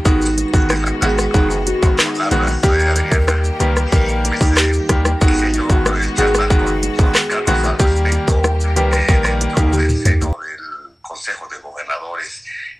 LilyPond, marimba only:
\new Staff \with { instrumentName = "Marimba" } { \time 4/4 \key gis \minor \tempo 4 = 93 dis'16 r8 fis'16 r8 gis'16 r2 r16 | g'8 r16 ais'16 r8 b'16 r16 ais'16 r8 dis'16 g'8. r16 | dis'16 r8 fis'16 r8 gis'16 r2 r16 | g'8 r16 ais'16 r8 b'16 r16 ais'16 r8 dis'16 g'8. r16 | }